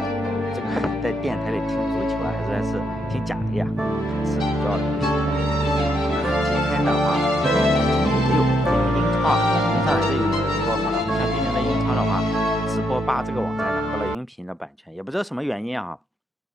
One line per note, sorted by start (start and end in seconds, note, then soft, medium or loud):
0.00 0.59 G1 medium
0.00 1.23 D3 soft
0.00 1.24 G3 soft
0.00 0.94 A#3 medium
0.00 1.23 A#3 soft
0.00 0.64 A#3 medium
0.00 0.98 D4 medium
0.00 0.09 D4 medium
0.00 1.23 D4 soft
0.00 0.10 D5 medium
0.00 1.22 G5 medium
0.22 0.30 C4 soft
0.22 0.32 C5 medium
0.43 0.63 A#3 soft
0.43 0.63 A#4 medium
0.62 1.25 A#1 soft
0.62 0.85 A3 medium
0.62 1.26 D4 soft
0.62 0.83 A4 medium
0.85 1.05 G3 soft
0.85 0.93 G4 soft
1.05 1.26 D4 soft
1.05 1.13 D5 soft
1.25 3.54 A1 soft
1.25 1.32 A2 soft
1.25 1.81 E3 soft
1.25 3.54 A3 soft
1.25 3.43 A3 soft
1.25 3.16 C#4 soft
1.25 3.47 C#4 soft
1.25 3.43 E4 soft
1.25 3.12 C#5 medium
1.25 3.42 A5 soft
1.33 1.40 A2 soft
1.41 1.48 A2 soft
1.49 1.56 A2 soft
1.57 1.63 A2 soft
1.64 1.70 A2 soft
1.72 1.78 A2 soft
1.79 1.85 A2 soft
1.86 1.93 A2 soft
1.86 2.18 A3 medium
1.94 2.01 A2 soft
2.02 2.09 A2 soft
2.10 2.17 A2 soft
2.18 2.25 A2 soft
2.18 2.28 A#3 soft
2.26 2.32 A2 soft
2.41 2.47 A2 soft
2.48 2.55 A2 soft
2.48 2.83 A3 medium
2.56 2.63 A2 soft
2.64 2.70 A2 soft
2.71 2.79 A2 medium
2.80 2.86 A2 medium
2.80 3.15 F3 soft
2.87 2.94 A2 medium
2.96 3.02 A2 medium
3.03 3.09 A2 medium
3.10 3.17 A2 medium
3.10 3.46 E3 soft
3.18 3.25 A2 medium
3.26 3.33 A2 medium
3.34 3.40 A2 medium
3.41 3.48 A2 medium
3.47 3.56 A2 medium
3.47 3.78 D3 soft
3.57 3.64 A2 medium
3.65 3.72 A2 medium
3.77 4.98 D2 medium
3.77 4.67 D3 medium
3.77 4.98 D3 medium
3.77 4.06 G3 medium
3.77 4.97 A3 medium
3.77 4.00 A3 medium
3.77 5.59 D4 medium
3.77 4.36 E4 medium
3.77 8.62 A4 medium
3.77 3.99 D5 medium
4.09 5.02 F3 medium
4.39 5.02 D4 medium
4.39 4.68 G4 medium
4.39 4.48 G5 medium
4.71 5.01 F4 medium
4.71 4.79 F5 medium
5.01 6.21 D2 medium
5.01 5.89 D3 medium
5.01 6.21 D3 medium
5.01 6.24 G3 medium
5.01 5.24 G3 medium
5.01 5.61 A3 medium
5.01 5.62 C#4 medium
5.01 5.32 A4 medium
5.01 5.23 C#5 medium
5.01 5.10 A5 loud
5.01 6.20 E6 medium
5.33 5.42 A#4 medium
5.33 5.63 A#5 medium
5.63 6.24 G3 medium
5.63 6.84 A3 medium
5.63 6.24 C#4 medium
5.63 5.70 A4 medium
5.63 5.78 A5 loud
5.79 5.94 F4 medium
5.79 5.94 F5 medium
5.95 6.09 G4 medium
5.95 6.09 G5 medium
6.10 6.25 E4 medium
6.10 6.24 E5 medium
6.22 7.42 D2 medium
6.22 7.42 D3 medium
6.22 7.44 F3 medium
6.22 6.45 F3 medium
6.22 7.45 F3 medium
6.22 7.42 D4 medium
6.22 6.33 F4 medium
6.22 6.45 D5 medium
6.22 6.54 F5 medium
6.22 6.82 F6 medium
6.55 6.63 A4 medium
6.55 6.85 A5 loud
6.82 7.45 D4 medium
6.82 6.93 G4 medium
6.82 7.14 G5 medium
6.82 7.42 D6 medium
7.15 7.23 F4 medium
7.15 7.45 F5 loud
7.43 8.04 D2 medium
7.43 8.31 D3 medium
7.43 8.04 D3 medium
7.43 8.65 E3 medium
7.43 7.66 E3 medium
7.43 8.04 A3 medium
7.43 8.65 C4 medium
7.43 8.04 C4 medium
7.43 7.74 E4 medium
7.43 7.65 C5 medium
7.43 7.74 E5 loud
7.43 8.05 E6 medium
7.75 8.05 G4 medium
7.75 8.06 G5 medium
8.04 8.66 C2 medium
8.04 8.66 C3 medium
8.04 8.65 A3 medium
8.04 8.65 C4 medium
8.04 8.65 A4 medium
8.04 8.66 A5 medium
8.04 8.66 C6 medium
8.64 9.25 A#1 medium
8.64 9.25 A#2 medium
8.64 8.87 F3 medium
8.64 9.87 F3 medium
8.64 8.96 G3 medium
8.64 9.86 D4 medium
8.64 10.91 D4 medium
8.64 10.76 A#4 medium
8.64 8.86 D5 medium
8.64 9.83 D6 medium
8.97 9.87 F3 medium
9.26 9.86 A1 medium
9.26 9.86 A2 medium
9.26 9.54 G4 medium
9.26 9.54 G5 medium
9.56 9.86 F4 medium
9.56 9.86 F5 medium
9.86 11.08 G1 medium
9.86 11.08 G2 medium
9.86 10.91 E3 medium
9.86 10.07 E3 medium
9.86 10.47 E3 medium
9.86 10.47 E4 medium
9.86 10.02 G4 medium
9.86 10.07 D5 medium
9.86 9.92 G5 loud
9.86 11.08 E6 medium
10.01 10.31 A#4 medium
10.01 10.10 A#5 medium
10.32 10.46 C5 medium
10.32 10.38 C6 medium
10.44 11.09 D3 medium
10.44 11.07 E4 medium
10.44 10.60 A#4 medium
10.44 10.62 A#5 loud
10.61 10.92 A4 medium
10.61 10.92 A5 medium
10.92 11.06 F4 medium
10.92 11.07 F5 medium
11.07 13.34 A1 medium
11.07 13.34 A2 medium
11.07 14.15 A3 medium
11.07 11.30 A3 medium
11.07 13.38 A3 medium
11.07 13.23 C#4 medium
11.07 13.39 C#4 medium
11.07 11.69 F4 medium
11.07 14.15 A4 medium
11.07 11.30 C#5 medium
11.07 11.69 F5 medium
11.07 13.24 C#6 medium
11.70 12.96 E4 medium
11.70 11.77 E5 medium
11.78 11.85 D5 soft
11.85 12.96 E5 medium
12.33 12.55 A3 medium
12.33 12.54 C#5 medium
13.57 14.15 D2 medium
13.57 14.15 D3 medium
13.57 14.15 A3 medium
13.57 13.79 A3 medium
13.57 14.15 D4 medium
13.57 13.80 D5 medium
13.57 13.86 F6 medium
13.87 14.15 C6 medium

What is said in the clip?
呃，这个 在电台里听足球啊，还是还是听假 A 啊，还是比较流行的。今天的话，今天今天也有，今天英超啊，英超还是有语音播放的。像今年的英超的话，直播吧这个网站拿到了音频的版权，也不知道什么原因啊，